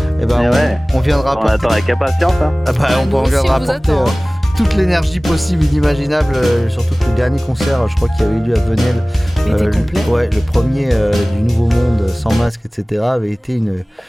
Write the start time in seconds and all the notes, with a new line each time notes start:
Already playing: D#2 D#3 D#4 G4 A#4 D#5
0.29 kick, closed hi-hat
0.41 D2
0.52 D#2 D#5 G5, snare, closed hi-hat
0.89 D#2 D5 F5, kick, closed hi-hat
1.01 C5 D#5
1.10 D#3 E4 G4 C5 E5, kick, closed hi-hat
1.48 G1, kick, closed hi-hat
1.59 C6 E6
1.70 F2 C6, snare, closed hi-hat
1.89 G5 A#5
2.07 E2 E5 G5, closed hi-hat
2.19 C5 E5, snare
2.29 D#2 D#3 F4 G#4 C5 F5, kick, closed hi-hat
2.66 closed hi-hat
2.77 D2
2.88 D#2 F4 G#4 C5 F5, snare, closed hi-hat
3.25 D#2, kick, snare, closed hi-hat
3.47 D#3 F4 A#4 D5 F5, kick, closed hi-hat
3.84 F1 G5, kick, closed hi-hat
3.96 F5 G#5
4.06 F2 G5 A#5, snare, closed hi-hat
4.25 G#5 C6
4.43 E2 A#5 D6, kick, closed hi-hat
4.54 G5 A#5, snare
4.64 D#2 D#3 D#4 G4 A#4 D#5, kick, closed hi-hat
5.02 kick, closed hi-hat
5.14 D2
5.24 D#2 D#4 G4 A#4 F5, snare, closed hi-hat
5.61 D#2, kick, snare, closed hi-hat
5.82 D#3 E4 G4 C5 E5, kick, closed hi-hat
6.20 G1 E4 G4 C5 G5, kick, closed hi-hat
6.32 snare
6.42 F2 E4 G4 C5 E5, snare, closed hi-hat
6.79 E2, closed hi-hat
6.91 snare
7.00 D#2 D#3 F4 G#4 C5 F5, kick, closed hi-hat
7.38 closed hi-hat
7.49 D2
7.60 D#2 D6 F6, snare, closed hi-hat
7.79 G#5 C6
7.97 D#2, kick, closed hi-hat
8.09 F5 G#5
8.18 D#3 F4 A#4 D5 F5, kick, closed hi-hat
8.55 F1 F4 A#4 D5 F5, kick, closed hi-hat
8.77 F2 F4 A#4 D5 F5, snare, closed hi-hat
9.14 E2, kick, closed hi-hat
9.26 snare
9.36 D#2 D#3 D#4 G4 A#4 D#5, kick, closed hi-hat
9.73 kick, closed hi-hat
9.84 D2
9.94 D#2 D#4 G4 A#4 D#5, snare, closed hi-hat
10.32 D#2, kick, snare, closed hi-hat
10.53 D#3 E4 G4 C5 E5, kick, closed hi-hat
10.90 G1 E4 G4 C5 D5, kick, closed hi-hat
11.12 F2 E4 G4 C5 E5, snare, closed hi-hat
11.49 E2, closed hi-hat
11.70 D#2 D#3 F4 G#4 C5 F5, kick, closed hi-hat
12.08 closed hi-hat
12.19 D2
12.29 D#2 F4 G#4 C5 G#5, snare, closed hi-hat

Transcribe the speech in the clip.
Eh ben on, ouais. on viendra on apporter. attend avec impatience hein. Ah bah, Ah, on, nous on aussi, viendra on vous apporter attend, euh, hein. Toute l'énergie possible, inimaginable. euh, surtout que le dernier concert, euh, je crois, qui avait eu lieu à Venelle, Il était le- complet. ouais, le premier euh, du Nouveau Monde, euh, sans masque, etc., avait été une,